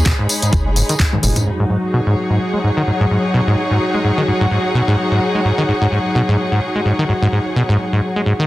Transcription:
0.00 1.48 G#3 medium
0.00 1.45 D#4 medium
0.00 1.46 G#4 medium
0.00 1.48 G#4 medium
0.00 1.46 C#5 medium
0.00 1.49 B5 medium
0.06 0.13 B2 loud
0.06 kick loud
0.06 clap loud
0.06 closed hi-hat medium
0.19 0.28 G#2 loud
0.29 open hi-hat loud
0.29 tambourine medium
0.42 0.51 G#2 medium
0.42 closed hi-hat medium
0.42 tambourine soft
0.53 0.82 F#1 medium
0.53 kick loud
0.53 closed hi-hat medium
0.53 tambourine soft
0.66 0.72 G#3 medium
0.76 0.83 G#2 medium
0.76 open hi-hat loud
0.76 tambourine medium
0.89 0.95 D#3 loud
0.89 closed hi-hat medium
0.89 tambourine soft
1.00 1.04 G#2 medium
1.00 kick loud
1.00 clap loud
1.00 closed hi-hat medium
1.13 1.18 G#2 loud
1.13 high tom medium
1.23 1.32 F#1 medium
1.23 1.30 G#2 medium
1.23 open hi-hat loud
1.23 mid tom medium
1.23 tambourine medium
1.36 1.43 G#2 medium
1.36 closed hi-hat medium
1.36 mid tom medium
1.36 tambourine soft
1.46 1.51 G#2 medium
1.46 8.46 F#3 medium
1.46 8.46 D#4 medium
1.46 8.46 F#4 medium
1.60 1.65 G#2 loud
1.70 1.77 G#2 medium
1.85 8.46 G#4 medium
1.91 2.01 B2 loud
1.91 8.46 C#5 medium
2.07 2.15 G#2 loud
2.21 8.46 F#5 medium
2.30 2.39 G#2 medium
2.54 2.59 G#3 medium
2.64 2.71 G#2 medium
2.77 2.83 D#3 loud
2.87 2.92 G#2 medium
3.00 3.06 G#2 loud
3.11 3.18 G#2 medium
3.34 3.41 B2 medium
3.47 3.56 G#2 medium
3.71 3.79 G#2 medium
3.94 4.00 G#3 medium
4.04 4.12 G#2 medium
4.18 4.23 D#3 loud
4.28 4.32 G#2 medium
4.41 4.47 G#2 medium
4.51 4.58 G#2 medium
4.75 4.82 B2 loud
4.88 4.96 G#2 loud
5.11 5.20 G#2 medium
5.35 5.40 G#3 medium
5.45 5.52 G#2 medium
5.58 5.64 D#3 loud
5.68 5.73 G#2 medium
5.82 5.87 G#2 medium
5.92 5.99 G#2 medium
6.15 6.22 B2 loud
6.28 6.37 G#2 medium
6.52 6.60 G#2 medium
6.75 6.81 G#3 medium
6.86 6.93 G#2 medium
6.99 7.04 D#3 loud
7.09 7.13 G#2 medium
7.22 7.28 G#2 loud
7.32 7.40 G#2 medium
7.56 7.63 B2 medium
7.69 7.78 G#2 loud
7.93 8.01 G#2 medium
8.16 8.22 G#3 medium
8.26 8.33 G#2 medium
8.39 8.45 D#3 loud

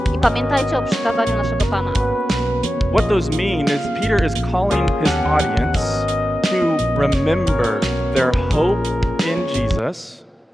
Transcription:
0.00 0.21 B3 medium
0.00 0.22 C#4 medium
0.00 0.24 F#4 medium
0.00 0.10 G4 medium
0.00 0.25 B4 medium
0.06 0.25 D#2 medium
0.06 kick medium
0.06 closed hi-hat soft
0.21 0.84 G#1 medium
0.21 1.05 B3 medium
0.21 1.06 C#4 medium
0.21 1.06 F#4 medium
0.21 1.07 A#4 medium
0.21 0.94 D#5 loud
0.21 kick loud
0.21 closed hi-hat medium
0.21 low conga medium
0.41 muted conga soft
0.57 closed hi-hat medium
0.92 1.61 C#5 medium
0.92 snare loud
0.92 closed hi-hat medium
0.92 muted conga soft
1.09 muted conga soft
1.09 high conga medium
1.27 1.57 A#1 medium
1.27 closed hi-hat medium
1.44 low conga medium
1.60 1.91 F#1 medium
1.60 2.65 B4 medium
1.60 kick medium
1.60 snare soft
1.60 closed hi-hat medium
1.60 muted conga soft
1.60 high conga medium
1.94 2.11 G#1 medium
1.94 2.01 A#3 medium
1.94 2.57 C#4 medium
1.94 2.58 F#4 medium
1.94 2.58 B4 medium
1.94 kick medium
1.94 closed hi-hat medium
2.00 2.60 B3 medium
2.29 2.61 B1 medium
2.29 snare loud
2.29 closed hi-hat medium
2.29 muted conga soft
2.29 high conga medium
2.63 2.97 C#5 medium
2.63 closed hi-hat medium
2.63 high conga medium
2.63 low conga medium
2.81 2.97 F1 medium
2.81 kick medium
2.97 3.59 A#1 medium
2.97 3.81 A#3 medium
2.97 3.81 C#4 medium
2.97 3.82 F4 medium
2.97 3.82 G#4 medium
2.97 3.14 D#5 medium
2.97 kick loud
2.97 closed hi-hat medium
2.97 muted conga soft
2.97 low conga medium
3.32 4.66 F5 medium
3.32 closed hi-hat medium
3.67 snare loud
3.67 closed hi-hat medium
3.85 muted conga soft
3.85 high conga medium
4.02 4.33 G#1 medium
4.02 closed hi-hat medium
4.19 kick medium
4.19 low conga medium
4.35 4.67 A#1 medium
4.35 closed hi-hat medium
4.35 high conga medium
4.53 muted conga soft
4.70 4.87 C#2 medium
4.70 5.05 A#3 medium
4.70 5.04 C#4 medium
4.70 5.06 F4 medium
4.70 5.04 F4 medium
4.70 5.04 G#4 medium
4.70 5.06 G#4 medium
4.70 closed hi-hat medium
4.88 kick medium
5.04 5.21 D#2 medium
5.04 5.60 B3 medium
5.04 5.61 C#4 medium
5.04 5.22 F#4 medium
5.04 5.62 G4 medium
5.04 5.22 A4 medium
5.04 5.61 F#5 medium
5.04 5.78 F#5 loud
5.04 snare medium
5.04 closed hi-hat medium
5.04 muted conga soft
5.04 high conga medium
5.23 5.39 D#2 medium
5.23 5.73 D#4 medium
5.23 5.72 G4 medium
5.23 muted conga soft
5.39 closed hi-hat medium
5.39 high conga medium
5.39 low conga medium
5.57 5.76 D#2 medium
5.57 kick medium
5.73 6.35 G#1 loud
5.73 6.57 B3 medium
5.73 6.57 C#4 medium
5.73 6.58 F#4 medium
5.73 5.82 A4 medium
5.73 6.44 D#5 loud
5.73 kick loud
5.73 closed hi-hat medium
5.73 low conga medium
5.82 6.61 A#4 medium
5.93 muted conga soft
6.08 closed hi-hat medium
6.44 7.16 D#5 loud
6.44 snare loud
6.44 closed hi-hat medium
6.62 high conga medium
6.79 7.09 A#1 medium
6.79 closed hi-hat medium
6.96 low conga medium
7.12 7.43 F#1 medium
7.12 8.20 C#5 medium
7.12 kick medium
7.12 snare soft
7.12 closed hi-hat medium
7.12 muted conga soft
7.12 high conga medium
7.30 muted conga soft
7.46 7.63 G#1 medium
7.46 8.09 B3 medium
7.46 8.09 C#4 medium
7.46 8.10 F#4 medium
7.46 8.10 A#4 medium
7.46 kick medium
7.46 closed hi-hat medium
7.64 closed hi-hat medium
7.82 8.12 B1 medium
7.82 snare medium
7.82 closed hi-hat medium
7.82 high conga medium
8.00 muted conga soft
8.16 8.56 B4 medium
8.16 closed hi-hat medium
8.16 high conga medium
8.16 low conga medium
8.34 8.49 F1 medium
8.34 kick medium
8.50 9.11 A#1 loud
8.50 9.33 A#3 medium
8.50 9.33 C#4 medium
8.50 9.34 F4 medium
8.50 9.34 G#4 medium
8.50 kick loud
8.50 closed hi-hat medium
8.50 muted conga soft
8.50 low conga medium
8.54 9.23 A#4 medium
8.69 muted conga soft
8.85 closed hi-hat medium
9.03 kick medium
9.19 9.79 C#5 medium
9.19 snare loud
9.19 closed hi-hat medium
9.19 muted conga soft
9.38 muted conga soft
9.38 high conga medium
9.54 9.79 G#1 medium
9.54 closed hi-hat medium
9.71 kick medium
9.71 low conga medium

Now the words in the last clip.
I pamiętajcie o przykazaniu naszego Pana. What those mean is Peter is calling his audience to remember their hope in Jesus